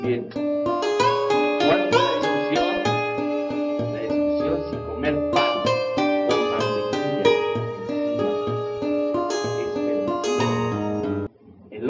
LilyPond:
<<
  \new Staff \with { instrumentName = "Resonator guitar played with a steel bar" } { \time 12/8 \key bes \mixolydian \tempo 4. = 64 r4. des''8 aes'8 f'8 des''8 aes'8 f'8 aes'4.~ | aes'8 r2 d''8 c''8 g'8 d''8 c''8 g'8 bes'8~ | bes'2~ bes'8 r2 bes''4 r8 | }
  \new Staff \with { instrumentName = "Steel-string acoustic guitar" } { \time 12/8 \key bes \mixolydian << { r8 d'8 f'16 aes'8. d'8 d'4 d'8 d'4 d'8 d'8 | r8 d'8 aes'4 d'8 f'16 r8. d'8 aes'4 d'8 aes'8 | r8 d'8 aes'4 d'8 f'16 aes'8. d'8 f'16 aes'4.~ aes'16 | } \\ { bes,4 r8 bes,4 r8 bes,4 r8 bes,4 r8 | bes,4 r8 bes,4 r8 bes,4 r8 bes,4 r8 | bes,4 r8 bes,4 r8 bes,4 r8 bes,8 aes,8 g,8 | } >> }
>>